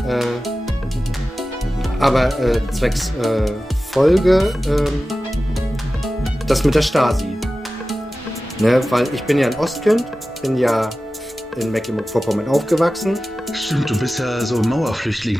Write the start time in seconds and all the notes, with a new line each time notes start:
Already playing: A3 E4 G#5
0.00 F#1 A3 G#4 F#5
0.22 clap, open hi-hat
0.45 A3 G#4 E5, open hi-hat
0.68 D1 C#5, kick, closed hi-hat
0.77 B4
0.83 cross-stick
0.91 F#5, open hi-hat
1.06 closed hi-hat
1.15 F#1, clap, closed hi-hat
1.33 C#5
1.38 C#4 F#4 B4 E5, open hi-hat
1.52 B4
1.61 D1, closed hi-hat
1.84 C#4 F#4 A4 B4 E5, kick, open hi-hat
2.08 clap, closed hi-hat
2.22 A4, kick, cross-stick
2.31 D4 A4 E5, open hi-hat
2.46 E1
2.54 C#5, kick, closed hi-hat
2.69 cross-stick
2.77 D5, open hi-hat
2.92 closed hi-hat
3.01 A1, clap, closed hi-hat
3.17 A5
3.24 D4 A4 E5, open hi-hat
3.38 kick
3.47 closed hi-hat
3.70 kick, open hi-hat
3.94 clap, open hi-hat
4.08 B1, cross-stick
4.17 F#1 A3 G#4 E5, open hi-hat
4.31 A3
4.40 F#1 F#5, kick, closed hi-hat
4.55 cross-stick
4.63 open hi-hat
4.78 closed hi-hat
4.87 A1, clap, closed hi-hat
5.10 A3 G#4 E5, open hi-hat
5.19 G#5
5.25 E5
5.33 F#1, closed hi-hat
5.56 A3 G#4 C#5 E5, kick, open hi-hat
5.80 clap, closed hi-hat
5.94 C#5, kick, cross-stick
6.03 A3 G#4 E5, open hi-hat
6.18 F#1
6.26 F#5, kick, closed hi-hat
6.41 cross-stick, closed hi-hat
6.49 open hi-hat
6.64 closed hi-hat
6.73 A1, clap, closed hi-hat
6.96 A3 G#4 E5, open hi-hat
7.11 kick, closed hi-hat
7.19 closed hi-hat
7.42 F#1 A3 G#4 F#5, kick, open hi-hat
7.66 clap, open hi-hat
7.80 cross-stick
7.89 A3 G#4 E5, open hi-hat
8.12 D4, closed hi-hat, downlifter, shaker
8.27 B4 C#5, cross-stick
8.36 shaker
8.50 E5, closed hi-hat, shaker
8.59 closed hi-hat, shaker
8.82 D4 F#4 B4 C#5 E5, shaker
8.87 F#5
8.97 shaker
9.06 closed hi-hat, shaker
9.29 D4 F#4 B4 C#5 E5, shaker
9.43 shaker
9.52 closed hi-hat, shaker
9.67 cross-stick
9.75 D4 A4 E5, closed hi-hat, shaker
9.90 shaker
9.98 A4, closed hi-hat, shaker
10.13 cross-stick
10.22 shaker
10.36 closed hi-hat, shaker
10.45 closed hi-hat, shaker
10.68 D4 A4 E5, shaker
10.83 shaker
10.91 closed hi-hat, shaker
11.15 shaker
11.29 shaker
11.38 closed hi-hat, shaker
11.53 cross-stick
11.61 A3 E4 F#4 G#4 E5, closed hi-hat, shaker
11.76 shaker
11.84 closed hi-hat, shaker
11.99 cross-stick
12.08 shaker
12.22 closed hi-hat, shaker
12.31 closed hi-hat, shaker
12.37 F#5
12.54 A3 F#4 G#4 E5, shaker
12.69 shaker
12.78 closed hi-hat, shaker
13.01 A3 F#4 G#4 E5, shaker
13.15 shaker
13.24 closed hi-hat, shaker
13.39 cross-stick
13.47 A3 F#4 G#4 E5, closed hi-hat, shaker
13.62 shaker
13.71 closed hi-hat, shaker
13.85 cross-stick
13.94 shaker
14.09 closed hi-hat, shaker
14.17 closed hi-hat, shaker
14.40 A3 F#4 G#4 E5, shaker
14.55 shaker
14.64 closed hi-hat, shaker
14.87 A3 F#4 G#4 F#5, shaker